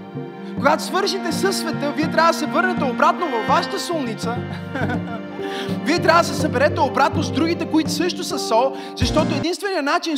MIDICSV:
0, 0, Header, 1, 8, 480
1, 0, Start_track
1, 0, Tempo, 582524
1, 1671, Time_signature, 4, 2, 24, 8
1, 7771, End_track
2, 0, Start_track
2, 0, Title_t, "Synth texture"
2, 0, Program_c, 0, 99
2, 0, Note_on_c, 0, 65, 75
2, 0, Note_on_c, 0, 77, 73
2, 6952, Note_off_c, 0, 65, 0
2, 6953, Note_off_c, 0, 77, 0
2, 7429, Note_on_c, 0, 65, 78
2, 7436, Note_on_c, 0, 77, 80
2, 7771, Note_off_c, 0, 65, 0
2, 7771, Note_off_c, 0, 77, 0
2, 7771, End_track
3, 0, Start_track
3, 0, Title_t, "String section"
3, 0, Program_c, 1, 48
3, 0, Note_on_c, 1, 65, 71
3, 0, Note_on_c, 1, 70, 64
3, 0, Note_on_c, 1, 79, 73
3, 3560, Note_off_c, 1, 65, 0
3, 3560, Note_off_c, 1, 79, 0
3, 3594, Note_on_c, 1, 60, 66
3, 3594, Note_on_c, 1, 74, 84
3, 3595, Note_on_c, 1, 55, 75
3, 5480, Note_off_c, 1, 70, 0
3, 5511, Note_on_c, 1, 72, 72
3, 6919, Note_off_c, 1, 74, 0
3, 6920, Note_off_c, 1, 55, 0
3, 6920, Note_off_c, 1, 60, 0
3, 6937, Note_off_c, 1, 72, 0
3, 7430, Note_on_c, 1, 65, 87
3, 7430, Note_on_c, 1, 79, 91
3, 7433, Note_on_c, 1, 70, 79
3, 7771, Note_off_c, 1, 65, 0
3, 7771, Note_off_c, 1, 70, 0
3, 7771, Note_off_c, 1, 79, 0
3, 7771, End_track
4, 0, Start_track
4, 0, Title_t, "Synth stab"
4, 0, Program_c, 2, 62
4, 0, Note_on_c, 2, 50, 73
4, 0, Note_on_c, 2, 55, 75
4, 0, Note_on_c, 2, 60, 73
4, 0, Note_on_c, 2, 65, 68
4, 0, Note_on_c, 2, 70, 78
4, 90, Note_off_c, 2, 50, 0
4, 92, Note_off_c, 2, 55, 0
4, 93, Note_off_c, 2, 60, 0
4, 95, Note_off_c, 2, 65, 0
4, 98, Note_off_c, 2, 70, 0
4, 119, Note_on_c, 2, 50, 80
4, 126, Note_on_c, 2, 55, 74
4, 130, Note_on_c, 2, 60, 80
4, 131, Note_on_c, 2, 65, 70
4, 137, Note_on_c, 2, 70, 92
4, 206, Note_off_c, 2, 50, 0
4, 209, Note_off_c, 2, 55, 0
4, 211, Note_off_c, 2, 60, 0
4, 212, Note_off_c, 2, 65, 0
4, 215, Note_off_c, 2, 70, 0
4, 1076, Note_on_c, 2, 50, 71
4, 1079, Note_on_c, 2, 55, 66
4, 1085, Note_on_c, 2, 60, 69
4, 1089, Note_on_c, 2, 65, 70
4, 1092, Note_on_c, 2, 72, 80
4, 1401, Note_off_c, 2, 50, 0
4, 1402, Note_off_c, 2, 55, 0
4, 1405, Note_off_c, 2, 60, 0
4, 1407, Note_off_c, 2, 65, 0
4, 1409, Note_off_c, 2, 72, 0
4, 1422, Note_on_c, 2, 50, 86
4, 1426, Note_on_c, 2, 55, 75
4, 1428, Note_on_c, 2, 60, 78
4, 1435, Note_on_c, 2, 65, 77
4, 1437, Note_on_c, 2, 72, 92
4, 1641, Note_off_c, 2, 50, 0
4, 1643, Note_off_c, 2, 55, 0
4, 1645, Note_off_c, 2, 60, 0
4, 1648, Note_off_c, 2, 65, 0
4, 1649, Note_off_c, 2, 72, 0
4, 1661, Note_on_c, 2, 50, 72
4, 1666, Note_on_c, 2, 55, 66
4, 1670, Note_on_c, 2, 60, 65
4, 1674, Note_on_c, 2, 65, 67
4, 1679, Note_on_c, 2, 70, 77
4, 1733, Note_off_c, 2, 50, 0
4, 1735, Note_off_c, 2, 55, 0
4, 1737, Note_off_c, 2, 60, 0
4, 1739, Note_off_c, 2, 65, 0
4, 1742, Note_off_c, 2, 70, 0
4, 2026, Note_on_c, 2, 50, 75
4, 2034, Note_on_c, 2, 55, 65
4, 2043, Note_on_c, 2, 60, 68
4, 2051, Note_on_c, 2, 65, 64
4, 2057, Note_on_c, 2, 70, 78
4, 3209, Note_off_c, 2, 50, 0
4, 3213, Note_off_c, 2, 55, 0
4, 3218, Note_off_c, 2, 60, 0
4, 3221, Note_off_c, 2, 65, 0
4, 3225, Note_off_c, 2, 70, 0
4, 3232, Note_on_c, 2, 50, 70
4, 3236, Note_on_c, 2, 55, 61
4, 3240, Note_on_c, 2, 60, 65
4, 3245, Note_on_c, 2, 65, 67
4, 3250, Note_on_c, 2, 72, 77
4, 3291, Note_off_c, 2, 50, 0
4, 3293, Note_off_c, 2, 55, 0
4, 3295, Note_off_c, 2, 60, 0
4, 3297, Note_off_c, 2, 65, 0
4, 3300, Note_off_c, 2, 72, 0
4, 3342, Note_on_c, 2, 50, 85
4, 3345, Note_on_c, 2, 55, 80
4, 3349, Note_on_c, 2, 60, 79
4, 3352, Note_on_c, 2, 65, 78
4, 3357, Note_on_c, 2, 70, 95
4, 3413, Note_off_c, 2, 50, 0
4, 3415, Note_off_c, 2, 55, 0
4, 3417, Note_off_c, 2, 60, 0
4, 3418, Note_off_c, 2, 65, 0
4, 3421, Note_off_c, 2, 70, 0
4, 3582, Note_on_c, 2, 43, 78
4, 3585, Note_on_c, 2, 50, 73
4, 3590, Note_on_c, 2, 55, 73
4, 3594, Note_on_c, 2, 60, 73
4, 3596, Note_on_c, 2, 65, 75
4, 3599, Note_on_c, 2, 70, 83
4, 3929, Note_off_c, 2, 43, 0
4, 3931, Note_off_c, 2, 50, 0
4, 3933, Note_off_c, 2, 55, 0
4, 3935, Note_off_c, 2, 60, 0
4, 3936, Note_off_c, 2, 65, 0
4, 3938, Note_off_c, 2, 70, 0
4, 3958, Note_on_c, 2, 43, 80
4, 3960, Note_on_c, 2, 50, 76
4, 3964, Note_on_c, 2, 55, 77
4, 3965, Note_on_c, 2, 60, 75
4, 3971, Note_on_c, 2, 65, 77
4, 3973, Note_on_c, 2, 70, 91
4, 4045, Note_off_c, 2, 43, 0
4, 4046, Note_off_c, 2, 50, 0
4, 4048, Note_off_c, 2, 55, 0
4, 4048, Note_off_c, 2, 60, 0
4, 4051, Note_off_c, 2, 65, 0
4, 4053, Note_off_c, 2, 70, 0
4, 4918, Note_on_c, 2, 43, 76
4, 4920, Note_on_c, 2, 50, 68
4, 4924, Note_on_c, 2, 55, 69
4, 4928, Note_on_c, 2, 60, 71
4, 4930, Note_on_c, 2, 65, 69
4, 4933, Note_on_c, 2, 72, 85
4, 5242, Note_off_c, 2, 43, 0
4, 5243, Note_off_c, 2, 50, 0
4, 5245, Note_off_c, 2, 55, 0
4, 5247, Note_off_c, 2, 60, 0
4, 5248, Note_off_c, 2, 65, 0
4, 5250, Note_off_c, 2, 72, 0
4, 5257, Note_on_c, 2, 43, 90
4, 5262, Note_on_c, 2, 50, 77
4, 5264, Note_on_c, 2, 55, 76
4, 5267, Note_on_c, 2, 60, 79
4, 5271, Note_on_c, 2, 65, 85
4, 5273, Note_on_c, 2, 72, 102
4, 5479, Note_off_c, 2, 43, 0
4, 5481, Note_off_c, 2, 50, 0
4, 5482, Note_off_c, 2, 55, 0
4, 5484, Note_off_c, 2, 60, 0
4, 5486, Note_off_c, 2, 65, 0
4, 5487, Note_off_c, 2, 72, 0
4, 5504, Note_on_c, 2, 43, 70
4, 5507, Note_on_c, 2, 50, 68
4, 5510, Note_on_c, 2, 55, 70
4, 5513, Note_on_c, 2, 60, 66
4, 5517, Note_on_c, 2, 65, 66
4, 5521, Note_on_c, 2, 70, 86
4, 5575, Note_off_c, 2, 43, 0
4, 5576, Note_off_c, 2, 50, 0
4, 5577, Note_off_c, 2, 55, 0
4, 5579, Note_off_c, 2, 60, 0
4, 5581, Note_off_c, 2, 65, 0
4, 5583, Note_off_c, 2, 70, 0
4, 5868, Note_on_c, 2, 43, 72
4, 5875, Note_on_c, 2, 50, 66
4, 5883, Note_on_c, 2, 55, 68
4, 5888, Note_on_c, 2, 60, 66
4, 5895, Note_on_c, 2, 65, 66
4, 5902, Note_on_c, 2, 70, 80
4, 6942, Note_off_c, 2, 43, 0
4, 6945, Note_off_c, 2, 50, 0
4, 6950, Note_off_c, 2, 55, 0
4, 6952, Note_off_c, 2, 60, 0
4, 6955, Note_off_c, 2, 65, 0
4, 6959, Note_off_c, 2, 70, 0
4, 7424, Note_on_c, 2, 50, 84
4, 7428, Note_on_c, 2, 55, 72
4, 7434, Note_on_c, 2, 60, 82
4, 7436, Note_on_c, 2, 65, 79
4, 7440, Note_on_c, 2, 70, 93
4, 7770, Note_off_c, 2, 50, 0
4, 7771, Note_off_c, 2, 55, 0
4, 7771, Note_off_c, 2, 60, 0
4, 7771, Note_off_c, 2, 65, 0
4, 7771, Note_off_c, 2, 70, 0
4, 7771, End_track
5, 0, Start_track
5, 0, Title_t, "Cello"
5, 0, Program_c, 3, 42
5, 241, Note_on_c, 3, 55, 72
5, 716, Note_on_c, 3, 58, 90
5, 729, Note_off_c, 3, 55, 0
5, 1669, Note_off_c, 3, 58, 0
5, 1674, Note_on_c, 3, 58, 99
5, 2623, Note_on_c, 3, 60, 98
5, 2635, Note_off_c, 3, 58, 0
5, 3347, Note_off_c, 3, 60, 0
5, 7441, Note_on_c, 3, 46, 103
5, 7771, Note_off_c, 3, 46, 0
5, 7771, End_track
6, 0, Start_track
6, 0, Title_t, "Handpan"
6, 0, Program_c, 4, 114
6, 3725, Note_on_c, 4, 53, 63
6, 3825, Note_off_c, 4, 53, 0
6, 3961, Note_on_c, 4, 62, 68
6, 4063, Note_off_c, 4, 62, 0
6, 4205, Note_on_c, 4, 55, 64
6, 4305, Note_off_c, 4, 55, 0
6, 4440, Note_on_c, 4, 67, 85
6, 4670, Note_off_c, 4, 67, 0
6, 4681, Note_on_c, 4, 55, 87
6, 4910, Note_off_c, 4, 55, 0
6, 4922, Note_on_c, 4, 53, 66
6, 5024, Note_off_c, 4, 53, 0
6, 5167, Note_on_c, 4, 62, 68
6, 5266, Note_off_c, 4, 62, 0
6, 5408, Note_on_c, 4, 55, 70
6, 5507, Note_off_c, 4, 55, 0
6, 5645, Note_on_c, 4, 67, 89
6, 5872, Note_off_c, 4, 67, 0
6, 5886, Note_on_c, 4, 55, 93
6, 6113, Note_off_c, 4, 55, 0
6, 6126, Note_on_c, 4, 53, 68
6, 6226, Note_off_c, 4, 53, 0
6, 6363, Note_on_c, 4, 62, 69
6, 6464, Note_off_c, 4, 62, 0
6, 6604, Note_on_c, 4, 55, 64
6, 6705, Note_off_c, 4, 55, 0
6, 6844, Note_on_c, 4, 67, 98
6, 6950, Note_off_c, 4, 67, 0
6, 7565, Note_on_c, 4, 55, 95
6, 7771, Note_off_c, 4, 55, 0
6, 7771, End_track
7, 0, Start_track
7, 0, Title_t, "FM bass"
7, 0, Program_c, 5, 39
7, 7429, Note_on_c, 5, 31, 88
7, 7517, Note_off_c, 5, 31, 0
7, 7771, End_track
8, 0, Start_track
8, 0, Title_t, "Drums"
8, 470, Note_on_c, 9, 64, 62
8, 553, Note_off_c, 9, 64, 0
8, 1090, Note_on_c, 9, 64, 68
8, 1172, Note_off_c, 9, 64, 0
8, 1671, Note_on_c, 9, 64, 67
8, 1753, Note_off_c, 9, 64, 0
8, 2284, Note_on_c, 9, 64, 66
8, 2366, Note_off_c, 9, 64, 0
8, 2870, Note_on_c, 9, 64, 66
8, 2952, Note_off_c, 9, 64, 0
8, 3485, Note_on_c, 9, 64, 67
8, 3568, Note_off_c, 9, 64, 0
8, 4070, Note_on_c, 9, 64, 70
8, 4152, Note_off_c, 9, 64, 0
8, 4688, Note_on_c, 9, 64, 65
8, 4771, Note_off_c, 9, 64, 0
8, 5273, Note_on_c, 9, 64, 70
8, 5356, Note_off_c, 9, 64, 0
8, 5889, Note_on_c, 9, 64, 68
8, 5971, Note_off_c, 9, 64, 0
8, 6474, Note_on_c, 9, 64, 69
8, 6556, Note_off_c, 9, 64, 0
8, 7429, Note_on_c, 9, 36, 116
8, 7434, Note_on_c, 9, 49, 109
8, 7438, Note_on_c, 9, 69, 57
8, 7512, Note_off_c, 9, 36, 0
8, 7516, Note_off_c, 9, 49, 0
8, 7520, Note_off_c, 9, 69, 0
8, 7569, Note_on_c, 9, 42, 31
8, 7569, Note_on_c, 9, 64, 76
8, 7573, Note_on_c, 9, 69, 34
8, 7651, Note_off_c, 9, 42, 0
8, 7651, Note_off_c, 9, 64, 0
8, 7655, Note_off_c, 9, 69, 0
8, 7771, End_track
0, 0, End_of_file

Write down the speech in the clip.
Когато свършите със света, вие трябва да се върнете обратно във вашата солница. вие трябва да се съберете обратно с другите, които също са сол, защото единственият начин